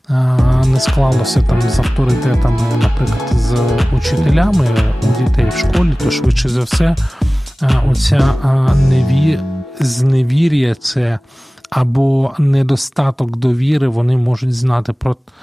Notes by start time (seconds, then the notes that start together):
0.38 F#2 E3 A3 C#4 E4 F#4 A4 C#5 G#5, kick, closed hi-hat, shaker
0.52 shaker
0.63 F#1, muted clean electric guitar stroke, open hi-hat, shaker
0.75 E4 F#4 A4 E5, closed hi-hat, shaker
0.87 kick, clap, closed hi-hat, shaker
1.00 E3 A3 C#4 F#4, muted clean electric guitar stroke
1.12 A2 E4 F#4 A4 C#5, open hi-hat, shaker
1.24 E3 A3 C#4 F#4, closed hi-hat, shaker
1.36 F#2, kick, closed hi-hat, shaker
1.48 F#2 E4 F#4 A4 C#5
1.60 E3 A3 C#4 F#4, open hi-hat, shaker
1.73 F#1 E3 A3 C#4 F#4, closed hi-hat, shaker
1.84 kick, clap, closed hi-hat, shaker
1.97 muted clean electric guitar stroke
2.09 B1 D3 A3 B3 D4 F#4 A4 B4, open hi-hat, shaker
2.22 closed hi-hat, shaker
2.33 B1 D3 A3 B3 E4 F#4, kick, closed hi-hat, shaker
2.47 shaker
2.58 B2, muted clean electric guitar stroke, open hi-hat, shaker
2.70 D4 F#4 A4 B4, closed hi-hat, shaker
2.82 kick, clap, closed hi-hat, shaker
2.95 C#3 A3 B3 G#4, muted clean electric guitar stroke
3.06 A1 C#4 G#4 A4 B4, open hi-hat, shaker
3.19 C#3 A3 B3 G#5, closed hi-hat, shaker
3.31 A1, kick, closed hi-hat, shaker
3.43 C#4 G#4 A4 B4
3.55 C#3 A3 B3 G#4, open hi-hat, shaker
3.68 E1 C#3 A3 B3 G#4, closed hi-hat, shaker
3.80 E1, kick, clap, closed hi-hat, shaker
3.92 muted clean electric guitar stroke
4.04 C#3 A3 B3 B4, muted clean electric guitar stroke, open hi-hat, shaker
4.17 E2, closed hi-hat, shaker
4.28 F#2 E3 A3 C#4 E4 F#4 A4 C#5, kick, closed hi-hat, shaker
4.42 shaker
4.53 F#1, muted clean electric guitar stroke, open hi-hat, shaker
4.65 E4 F#4 A4 C#5, closed hi-hat, shaker
4.77 kick, clap, closed hi-hat, shaker
4.90 E3 A3 C#4 F#4, muted clean electric guitar stroke
5.02 A2 E4 F#4 A4 C#5, open hi-hat, shaker
5.14 E3 A3 C#4 F#4, closed hi-hat, shaker
5.26 F#2, kick, closed hi-hat, shaker
5.38 F#2 E4 F#4 A4 E5
5.50 E3 A3 C#4 F#4, open hi-hat, shaker
5.63 F#1 E3 A3 C#4 F#4, closed hi-hat, shaker
5.75 kick, clap, closed hi-hat, shaker
5.88 muted clean electric guitar stroke
5.99 B1 D3 A3 B3 D4 F#4 A4 B4, open hi-hat, shaker
6.12 closed hi-hat, shaker
6.24 B1, kick, closed hi-hat, shaker
6.37 shaker
6.48 B2, open hi-hat, shaker
6.61 closed hi-hat, shaker
6.72 kick, clap, closed hi-hat, shaker
6.97 A1, open hi-hat, shaker
7.10 closed hi-hat, shaker
7.22 A1, kick, closed hi-hat, shaker
7.46 open hi-hat, shaker
7.59 closed hi-hat, shaker
7.70 kick, clap, closed hi-hat, shaker
7.83 A2
7.95 A1, open hi-hat, shaker
8.07 A2, closed hi-hat, shaker
8.17 F#2 E3 A3 C#4 E4 F#4 A4, kick, snare
8.66 F#2 E3 A3 C#4 E4 F#4, kick, crash
8.70 A4